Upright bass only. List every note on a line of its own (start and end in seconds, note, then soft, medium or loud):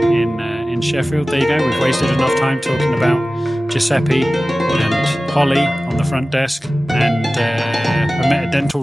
0.03 0.72 F2 medium
0.76 0.99 F2 medium
1.02 1.95 F2 medium
2.00 2.22 F2 loud
2.73 2.95 F2 medium
2.97 3.91 A2 loud
3.95 4.65 F2 medium
4.69 4.91 F2 medium
4.94 5.88 F2 medium
5.91 6.14 F2 medium
6.65 6.88 F2 medium
6.90 7.84 A2 medium
7.88 8.58 F2 loud
8.62 8.71 F2 medium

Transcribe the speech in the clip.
in uh, in Sheffield. There you go. We've wasted enough time talking about Giuseppe and Holly on the front desk. And uh, I met a dental